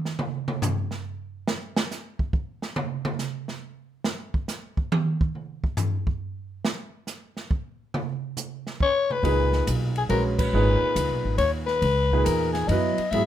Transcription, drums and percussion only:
0.05 snare soft
0.19 mid tom loud
0.48 mid tom loud
0.62 floor tom loud
0.62 hi-hat pedal medium
0.91 snare soft
1.48 snare loud
1.76 snare loud
1.91 snare soft
1.91 hi-hat pedal medium
2.19 kick medium
2.33 kick medium
2.62 snare medium
2.76 mid tom loud
3.05 mid tom loud
3.19 snare soft
3.19 hi-hat pedal medium
3.48 snare soft
4.04 snare loud
4.34 kick medium
4.48 snare medium
4.48 hi-hat pedal medium
4.77 kick medium
4.92 high tom loud
5.21 kick medium
5.35 mid tom soft
5.64 kick medium
5.77 floor tom loud
5.77 hi-hat pedal medium
6.07 kick medium
6.65 snare loud
7.07 snare soft
7.07 hi-hat pedal medium
7.37 snare soft
7.51 kick medium
7.94 mid tom loud
8.37 hi-hat pedal medium
8.37 mid tom soft
8.67 snare soft
8.80 kick medium
9.10 mid tom medium
9.25 ride medium
9.53 snare soft
9.67 hi-hat pedal medium
9.67 ride medium
9.96 ride soft
10.09 ride medium
10.39 kick medium
10.39 crash medium
10.96 hi-hat pedal medium
10.96 ride medium
11.38 ride medium
11.68 snare soft
11.82 ride medium
12.12 kick soft
12.26 hi-hat pedal medium
12.26 ride medium
12.54 snare soft
12.54 ride soft
12.69 ride medium
12.98 ride soft
13.12 ride medium

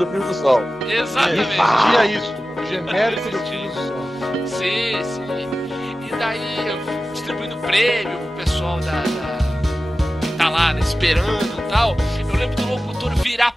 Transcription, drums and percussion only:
8.46 kick loud
8.46 closed hi-hat loud
8.46 tambourine medium
8.81 closed hi-hat medium
8.81 tambourine medium
9.05 snare loud
9.05 clap medium
9.05 closed hi-hat medium
9.05 tambourine medium
9.39 kick medium
9.39 closed hi-hat medium
9.39 tambourine medium
9.64 kick medium
9.64 closed hi-hat medium
9.64 tambourine soft
9.99 kick medium
9.99 closed hi-hat medium
9.99 tambourine soft
10.22 snare loud
10.22 clap medium
10.22 closed hi-hat medium
10.22 tambourine medium
10.58 closed hi-hat medium
10.58 tambourine medium
10.81 kick loud
10.81 closed hi-hat loud
10.81 tambourine medium
11.00 snare soft
11.16 kick medium
11.16 closed hi-hat medium
11.16 tambourine medium
11.40 snare loud
11.40 clap medium
11.40 closed hi-hat medium
11.40 tambourine medium
11.75 kick medium
11.75 closed hi-hat medium
11.75 tambourine medium
11.98 kick medium
11.98 closed hi-hat medium
11.98 tambourine soft
12.34 kick medium
12.34 closed hi-hat medium
12.57 snare loud
12.57 clap medium
12.57 closed hi-hat medium
12.57 tambourine medium
12.76 snare soft
12.93 open hi-hat medium
12.93 tambourine medium
13.16 kick loud
13.16 closed hi-hat loud
13.16 tambourine medium

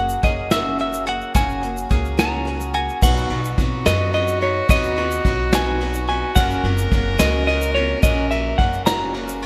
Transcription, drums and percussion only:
0.09 shaker medium
0.23 kick medium
0.23 closed hi-hat medium
0.23 shaker soft
0.51 snare loud
0.51 closed hi-hat medium
0.51 shaker medium
0.79 closed hi-hat medium
0.93 shaker medium
1.07 closed hi-hat medium
1.21 shaker soft
1.35 kick medium
1.35 closed hi-hat medium
1.35 shaker medium
1.49 shaker soft
1.63 closed hi-hat medium
1.63 shaker soft
1.77 shaker medium
1.91 kick medium
1.91 closed hi-hat medium
1.91 shaker soft
2.05 shaker soft
2.19 snare loud
2.19 closed hi-hat medium
2.19 shaker medium
2.47 closed hi-hat medium
2.61 shaker medium
2.75 closed hi-hat medium
2.75 shaker soft
2.89 shaker soft
3.02 kick loud
3.02 crash loud
3.02 shaker medium
3.17 shaker soft
3.30 ride medium
3.45 shaker medium
3.58 kick medium
3.58 ride medium
3.58 shaker soft
3.86 snare loud
3.86 ride medium
3.86 shaker medium
4.13 ride medium
4.28 shaker medium
4.41 ride medium
4.69 kick loud
4.69 ride medium
4.69 shaker medium
4.84 shaker soft
4.98 ride medium
5.11 shaker medium
5.25 kick medium
5.25 ride medium
5.25 shaker soft
5.53 snare loud
5.53 ride medium
5.53 shaker medium
5.81 ride medium
5.94 shaker medium
6.09 ride medium
6.36 kick loud
6.36 ride medium
6.36 shaker medium
6.50 shaker soft
6.64 ride medium
6.78 shaker medium
6.92 kick medium
6.92 ride medium
6.92 shaker soft
7.19 snare loud
7.19 ride medium
7.19 shaker medium
7.48 ride medium
7.62 shaker medium
7.75 ride medium
8.03 kick loud
8.03 ride medium
8.03 shaker medium
8.31 ride medium
8.31 shaker soft
8.59 kick medium
8.59 ride medium
8.73 shaker soft
8.87 snare loud
8.87 ride medium
8.87 shaker medium
9.14 ride medium
9.29 shaker medium
9.42 ride medium

